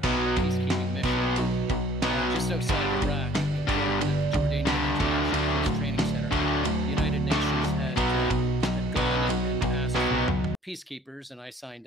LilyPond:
<<
  \new Staff \with { instrumentName = "Steel-string acoustic guitar" } { \time 4/4 \key b \mixolydian \tempo 4 = 91 <b, fis b dis' fis'>4 <fis b dis' fis'>4 <b, fis b dis' fis'>4 <fis b dis' fis'>4 | <g, d g b d' g'>8 <g b d' g'>8 <g b d' g'>4 <g, g b d' g'>4 <b d' g'>8 <d fis a d' fis'>8~ | <d fis a d' fis'>4 <fis a d' fis'>4 <d fis a d' fis'>4 <fis a d' fis'>4 | <b, fis b dis' fis'>4 <fis b dis' fis'>4 <b, fis b dis' fis'>4 <fis b dis' fis'>4 | }
  \new Staff \with { instrumentName = "Overdriven electric guitar" } { \clef bass \time 4/4 \key b \mixolydian <b, fis b>8 <b, fis>8 <b, fis>8 <b, fis b>8 <b, fis>8 <b, fis>8 <b, fis b>8 <b, fis>8 | <g, d g>8 <g, d>8 <g, d>8 <g, d g>8 <g, d>8 <g, d>8 <g, d g>8 <d fis a>8 | <d fis a>8 <d fis>8 <d fis>8 <d fis a>8 <d fis>8 <d fis>8 <d fis a>8 <d fis>8 | <b, fis b>8 <b, fis>8 <b, fis>8 <b, fis b>8 <b, fis>8 <b, fis>8 <b, fis b>8 <b, fis>8 | }
  \new Staff \with { instrumentName = "Overdriven electric guitar" } { \clef bass \time 4/4 \key b \mixolydian <b, fis b>8 <b, fis>8 <b, fis>8 <b, fis b>8 <b, fis>8 <b, fis>8 <b, fis b>8 <b, fis>8 | <g, d g>8 <g, d>8 <g, d>8 <g, d g>8 <g, d>8 <g, d>8 <g, d g>8 <d a d'>8 | <d a d'>8 <d a>8 <d a>8 <d a d'>8 <d a>8 <d a>8 <d a d'>8 <d a>8 | <b, fis b>8 <b, fis>8 <b, fis>8 <b, fis b>8 <b, fis>8 <b, fis>8 <b, fis b>8 <b, fis>8 | }
  \new Staff \with { instrumentName = "Fingered electric bass" } { \clef bass \time 4/4 \key b \mixolydian b,,8 fis,4 b,,4 b,,4. | g,,8 g,,4 g,,4 cis,4 d,8 | d,8 a,,4 d,4 d,4. | b,,8 b,,4 b,,4 b,,8. b,,16 cis,16 dis,16 | }
  \new DrumStaff \with { instrumentName = "Drums" } \drummode { \time 4/4 <cymc bd>8 <bd cymr>8 <cymr sn>8 <bd cymr>8 cymr8 <bd cymr>8 <cymr sn>8 cymr8 | <bd cymr>8 <bd cymr>8 <cymr sn>8 <bd cymr>8 cymr8 <bd cymr>8 <cymr sn>8 <bd cymr>8 | cymr8 <bd cymr>8 <cymr sn>8 <bd cymr>8 cymr8 <bd cymr>8 <cymr sn>8 cymr8 | <bd cymr>8 <bd cymr>8 <cymr sn>8 <bd cymr>8 cymr8 <bd cymr>8 sn16 tommh16 toml16 tomfh16 | }
>>